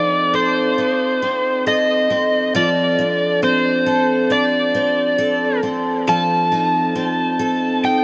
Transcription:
Already playing: F3 C4 D#4 A4 D5
0.34 A4 C5
0.78 D#4
1.22 C4
1.67 A4 D#5
2.10 C4
2.55 F3 A4 D5
2.98 D4
3.42 C4 C5
3.86 A4
4.30 D4 D5
4.74 C4
5.18 A4
5.63 C4
6.07 F3 A4 A5
6.52 D#4
6.95 C4
7.39 A4
7.84 D#4 G5

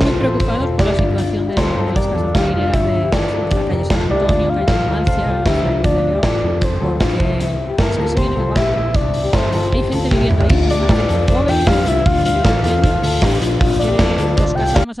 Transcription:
Already playing: C5
0.01 C2 F4 A4, kick, snare, closed hi-hat
0.21 A1 F4 A4 C5
0.40 A4 C5, kick, closed hi-hat
0.60 E1 F4 A4
0.79 F1 E4 G4 D5, kick, snare, closed hi-hat
0.99 G1 D4 F4, kick
1.18 D4 F4, closed hi-hat
1.47 E4 G4
1.56 D2 F4 A4 C5, kick, snare, closed hi-hat
1.76 G2 F4 A4
1.96 G4 A#4 D5, kick, closed hi-hat
2.15 E2 F4 A4
2.34 D2 D4 G4 F5, kick, snare, closed hi-hat
2.53 F1 D4 F4 F5
2.73 G1 D4 F4 E5, kick, closed hi-hat
3.02 E4 G4
3.12 F4 A4 D5, kick, snare, closed hi-hat
3.32 F4 A4
3.51 D4 G4, kick, closed hi-hat
3.71 F1 G4 A#4
3.90 F1 F4 A4, kick, snare, closed hi-hat
4.10 C2 E4 G4 D5
4.29 D2 D4 F4, kick, closed hi-hat
4.49 F5
4.58 E4 G4
4.68 A1 F4 A4, kick, snare, closed hi-hat
4.87 D2 F4 A4
5.07 A4 C5 F5, kick, closed hi-hat
5.26 C2 F4 A4
5.46 D2 D4 G4 E5, kick, snare, closed hi-hat
5.64 C2 D4 F4
5.84 D2 D4 F4 D5, kick, closed hi-hat
6.13 E4 G4
6.22 A1 F4 A4 D5, kick, snare, closed hi-hat
6.42 F2 F4 A4
6.61 A4 C5, kick, closed hi-hat
6.81 D2 F4 A4
7.00 A1 D4 F4, kick, snare, closed hi-hat
7.19 C2 C4 E4, kick
7.39 C4 E4, closed hi-hat
7.68 E4 G4
7.78 G1 E4 A4 A#4, kick, snare, closed hi-hat
7.97 D2 F4 A4
8.16 G4 C5, kick, closed hi-hat
8.36 C2 F4 A4
8.55 A#1 E4 G4 E5, kick, snare, closed hi-hat
8.74 A#1 C4 E4 E5
8.94 C2 C4 E4 D5, kick, closed hi-hat
9.14 open hi-hat
9.23 E4 G4
9.33 G1 E4 A4 C5, kick, snare, closed hi-hat
9.52 G1 F4 A4, open hi-hat
9.71 G4 C5, kick, closed hi-hat
9.92 D2 F4 A4, open hi-hat
10.11 C2 E4 G4, kick, snare
10.21 high tom
10.30 G1 C4 E4, mid tom
10.41 floor tom
10.49 D2 D4 F4, kick, crash
10.69 D5, hi-hat pedal, open hi-hat
10.79 E4 G4
10.89 A2 F4 A4, kick, snare, hi-hat pedal, open hi-hat
11.09 F2 F4 A4, hi-hat pedal, open hi-hat
11.28 A4 C5 D5, kick, hi-hat pedal, open hi-hat
11.47 E2 F4 A4 G5, hi-hat pedal, open hi-hat
11.67 F2 D4 G4 F5, kick, snare, hi-hat pedal, open hi-hat
11.86 C2 D4 F4 E5, hi-hat pedal, open hi-hat
12.05 D2 D4 F4 F5, kick, hi-hat pedal, open hi-hat
12.25 F5, hi-hat pedal, open hi-hat
12.34 E4 G4
12.44 A1 F4 A4, kick, snare, hi-hat pedal, open hi-hat
12.63 E2 F4 A4 F5, hi-hat pedal, open hi-hat
12.83 A4 C5, kick, hi-hat pedal, open hi-hat
13.02 D2 F4 A4, hi-hat pedal, open hi-hat
13.22 A1 D4 G4, kick, snare, hi-hat pedal, open hi-hat
13.40 A#1 D4 F4, hi-hat pedal, open hi-hat
13.59 A#1 D4 F4, kick, hi-hat pedal, open hi-hat
13.79 D5, hi-hat pedal, open hi-hat
13.88 E4 G4
13.98 F2 F4 A4, kick, snare, hi-hat pedal, open hi-hat
14.18 D2 F4 A4, hi-hat pedal, open hi-hat
14.36 F4 C5 D5, kick, hi-hat pedal, open hi-hat
14.55 C2 F4 A4 G5, hi-hat pedal, open hi-hat
14.75 D2 D4 G4 F5, kick, snare, hi-hat pedal, open hi-hat

